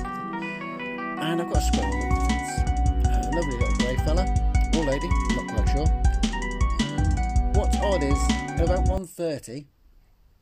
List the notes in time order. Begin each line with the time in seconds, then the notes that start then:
Already playing: B3
0.04 E3 G3 E4 G4
0.33 A#4
0.42 B4
0.61 C#5
0.79 B4
0.98 G4
1.17 F#4
1.54 B1 D3 B3 C#4 F#4 F#5, kick, closed hi-hat, crash
1.64 closed hi-hat
1.73 G5, snare, closed hi-hat
1.82 A#5, closed hi-hat
1.92 F#5 B5, closed hi-hat
2.01 closed hi-hat
2.11 B1 C#6, kick, closed hi-hat
2.15 closed hi-hat
2.20 closed hi-hat
2.25 closed hi-hat
2.29 B5, snare, closed hi-hat
2.39 closed hi-hat
2.48 G5, closed hi-hat
2.58 B1, kick, closed hi-hat
2.67 B1 F#5, kick, closed hi-hat
2.77 closed hi-hat
2.86 B1, kick, closed hi-hat
3.04 G1 G3 G4 F#5, kick, closed hi-hat
3.14 closed hi-hat
3.23 closed hi-hat
3.32 A#5, closed hi-hat
3.42 B5, closed hi-hat
3.51 closed hi-hat
3.61 G1 C#6, kick, closed hi-hat
3.66 closed hi-hat
3.70 closed hi-hat
3.75 closed hi-hat
3.79 B5, snare, closed hi-hat
3.89 closed hi-hat
3.98 G1 G5, kick, closed hi-hat
4.08 kick, closed hi-hat
4.17 F#5, kick, closed hi-hat
4.27 closed hi-hat
4.36 G1, kick, closed hi-hat
4.55 F#1 C#3 F#3 F#4 F#5, kick, closed hi-hat
4.64 closed hi-hat
4.73 A#5, snare, closed hi-hat
4.82 A#5, closed hi-hat
4.92 B5, closed hi-hat
5.01 closed hi-hat
5.11 F#1 C#6, kick, closed hi-hat
5.15 closed hi-hat
5.20 closed hi-hat
5.25 closed hi-hat
5.29 B5, snare, closed hi-hat
5.39 closed hi-hat
5.48 G5, closed hi-hat
5.58 F#1, kick, closed hi-hat
5.67 F#1 F#5, kick, closed hi-hat
5.77 closed hi-hat
5.86 F#1, kick, closed hi-hat
6.04 E1 E3 G3 B3 G4 G5, kick, closed hi-hat
6.14 closed hi-hat
6.23 snare, closed hi-hat
6.32 A#5, closed hi-hat
6.42 B5, closed hi-hat
6.51 closed hi-hat
6.61 E1 C#6, kick, closed hi-hat, open hi-hat
6.70 closed hi-hat
6.79 B5, snare, closed hi-hat
6.89 closed hi-hat
6.98 E2 G5, kick, closed hi-hat
7.05 kick, closed hi-hat
7.11 closed hi-hat
7.17 F#5, kick, closed hi-hat
7.23 closed hi-hat
7.29 closed hi-hat
7.36 E1, kick, closed hi-hat
7.54 B1 D3 C#4 F#4 F#5, kick, closed hi-hat
7.64 closed hi-hat
7.73 G5, snare, closed hi-hat
7.82 A#5, closed hi-hat
7.92 F#5 B5, closed hi-hat
8.01 closed hi-hat
8.11 B1 C#6, kick, closed hi-hat
8.15 closed hi-hat
8.20 closed hi-hat
8.25 closed hi-hat
8.29 B5, snare, closed hi-hat
8.39 closed hi-hat
8.48 G5, closed hi-hat
8.57 B1, kick, closed hi-hat
8.67 B1 F#5, kick, closed hi-hat
8.76 closed hi-hat
8.86 B1, kick, closed hi-hat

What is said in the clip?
bothered. And I've got a squirrel that visits. A lovely little grey fella, or lady, not quite sure. Um, what's odd is, at about 1.30,